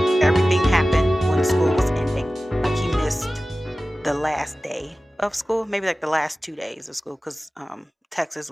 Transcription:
Already playing: grand piano A3 C#4 E4 F#4, lead electric guitar F#4
0.07 closed hi-hat
0.22 fingered electric bass F#2, grand piano A3 C#4 E4 G#4
0.35 fingered electric bass F#2, cross-stick, closed hi-hat
0.63 fingered electric bass F#2, grand piano A3 C#4 E4 F#4 F#5, kick, closed hi-hat
0.92 fingered electric bass F#2, grand piano E5, kick, closed hi-hat
1.21 fingered electric bass F#2, grand piano F#5, closed hi-hat
1.36 grand piano A3 C#4 E4 F#4
1.50 fingered electric bass F#2, grand piano A5, cross-stick, closed hi-hat
1.65 grand piano A3 C#4 E4 F#4
1.78 fingered electric bass G#1, grand piano G#3 B3 D4 F#4 B5, kick, closed hi-hat
2.07 closed hi-hat
2.35 closed hi-hat
2.51 fingered electric bass G#1, grand piano G#3 B3 D4 F#4
2.64 fingered electric bass G#1, lead electric guitar F#4, cross-stick, closed hi-hat
2.92 fingered electric bass G#1, grand piano G#3 B3 D4 G#4, lead electric guitar G#4, kick, closed hi-hat
3.08 closed hi-hat
3.21 fingered electric bass G#1, lead electric guitar B4, closed hi-hat
3.37 closed hi-hat
3.50 fingered electric bass G#1, closed hi-hat
3.65 grand piano G#3 B3 D4 F#4
3.78 fingered electric bass G#1, lead electric guitar A4, cross-stick, closed hi-hat
3.94 grand piano G#3 B3 D4 F#4
4.07 fingered electric bass B1, lead electric guitar C#5, closed hi-hat
4.35 fingered electric bass C#2, grand piano G#3 B3 C#4 E4, closed hi-hat
4.64 closed hi-hat
4.79 fingered electric bass C#2, grand piano G#3 B3 C#4 E4, kick
4.93 fingered electric bass C#2, cross-stick, closed hi-hat
5.21 fingered electric bass C#2, grand piano G#3 B3 C#4 E4, kick, closed hi-hat
5.50 fingered electric bass C#2, kick, closed hi-hat
5.78 fingered electric bass C#2, closed hi-hat
5.93 grand piano G#3 B3 C#4 E4
6.07 fingered electric bass C#2, high tom
6.22 grand piano G#3 B3 C#4 E4, mid tom
6.35 fingered electric bass B1, mid tom
6.51 floor tom

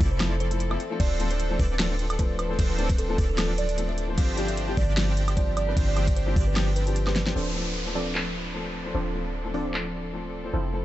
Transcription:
Already playing: string section F3 C4 E4 A4
0.01 808-style bass F1, supersaw synth F3 C4 E4 A4 D5, kick, open hi-hat
0.11 kalimba C5
0.20 grand piano F3 A3 C4 E4 A4, snare, closed hi-hat, high woodblock
0.40 kalimba C5, closed hi-hat
0.50 grand piano F3 A3 C4 E4 A4, closed hi-hat
0.60 closed hi-hat
0.70 grand piano F3 A3 C4 E4 A4, kalimba E5, high woodblock
0.80 string section D4, closed hi-hat
0.90 grand piano F3 A3 C4 D4 A4
1.00 808-style bass D1, supersaw synth F3 C4 D4 A4 C5, kalimba D5, kick, closed hi-hat, crash
1.19 grand piano F3 A3 C4 D4 A4, closed hi-hat
1.31 kalimba C5, closed hi-hat
1.40 closed hi-hat
1.50 grand piano F3 A3 C4 D4 A4
1.59 808-style bass D1, supersaw synth F3 C4 D4 A4 D5, kalimba B4, kick, open hi-hat
1.78 grand piano F3 A3 C4 D4 A4, snare, closed hi-hat, crash
1.99 closed hi-hat
2.10 closed hi-hat, high woodblock
2.18 grand piano F3 A3 C4 D4 A4, kalimba B4, kick, closed hi-hat
2.39 kalimba B4, closed hi-hat, high woodblock
2.49 grand piano F3 A3 C4 D4 C5
2.59 808-style bass D1, supersaw synth F3 C4 D4 A4 C5, kick, closed hi-hat, crash
2.70 kalimba B4
2.78 grand piano F3 A3 C4 D4 A4, closed hi-hat
2.90 kick, closed hi-hat
2.98 kalimba A4, closed hi-hat
3.09 grand piano F3 A3 C4 D4 A4
3.18 808-style bass D1, supersaw synth F3 C4 D4 A4 D5, kick, open hi-hat
3.29 kalimba A4
3.37 grand piano F3 A3 C4 D4 A4, snare, closed hi-hat, crash, high woodblock
3.58 kalimba D5, closed hi-hat
3.69 closed hi-hat
3.77 grand piano F3 A3 C4 D4 A4, closed hi-hat
3.89 kalimba E5
3.98 closed hi-hat
4.08 grand piano F3 A3 C4 D4 C5
4.18 808-style bass G1, supersaw synth F3 C4 D4 G4 C5, string section C4 G4, kalimba F5, kick, closed hi-hat, crash
4.37 grand piano F3 G3 C4 D4 G4, closed hi-hat
4.48 kalimba E5, closed hi-hat
4.57 closed hi-hat
4.67 grand piano F3 G3 C4 D4 G4
4.77 808-style bass G1, supersaw synth F3 C4 D4 G4 D5, kalimba D5, kick, open hi-hat
4.96 grand piano F3 G3 C4 D4 G4, snare, closed hi-hat, crash
5.17 closed hi-hat
5.28 closed hi-hat, high woodblock
5.36 grand piano F3 G3 C4 D4 G4, kalimba D5, kick, closed hi-hat
5.57 kalimba D5, closed hi-hat, high woodblock
5.67 grand piano F3 G3 C4 D4 B4
5.77 808-style bass G1, supersaw synth F3 C4 D4 G4 C5, kick, closed hi-hat, crash
5.88 kalimba D5
5.96 grand piano F3 G3 C4 D4 G4, closed hi-hat, high woodblock
6.07 kick, closed hi-hat
6.17 kalimba C5, closed hi-hat
6.26 grand piano F3 G3 C4 D4 G4
6.36 808-style bass G1, supersaw synth F3 C4 D4 G4 D5, kick, open hi-hat
6.47 kalimba B4
6.55 grand piano F3 G3 C4 D4 G4, snare, closed hi-hat, crash, high woodblock
6.76 kalimba B4, closed hi-hat
6.86 grand piano F3 G3 C4 D4 G4, closed hi-hat
6.96 closed hi-hat
7.06 grand piano F3 G3 C4 D4 G4, kalimba B4, snare, high woodblock
7.16 snare, closed hi-hat
7.26 grand piano F3 G3 C4 D4 G4, snare
7.36 808-style bass D1, supersaw synth F3 C4 D4 A4 C5, string section F3 C4 D4 A4, downlifter
7.55 grand piano F3 A3 C4 D4 A4
7.85 grand piano F3 A3 C4 D4 A4
7.95 supersaw synth F3 C4 D4 A4 D5, open hi-hat
8.14 grand piano F3 A3 C4 D4 A4, clap
8.54 grand piano F3 A3 C4 D4 A4
8.85 grand piano F3 A3 C4 D4 C5
8.95 808-style bass D1, supersaw synth F3 C4 D4 A4 C5
9.14 grand piano F3 A3 C4 D4 A4
9.44 grand piano F3 A3 C4 D4 A4
9.54 supersaw synth F3 C4 D4 A4 D5, open hi-hat
9.73 grand piano F3 A3 C4 D4 A4, clap
10.13 grand piano F3 A3 C4 D4 A4
10.44 grand piano F3 A3 C4 D4 C5
10.54 808-style bass F1, supersaw synth F3 C4 E4 A4 C5, string section F3 E4
10.73 grand piano F3 A3 C4 E4 A4

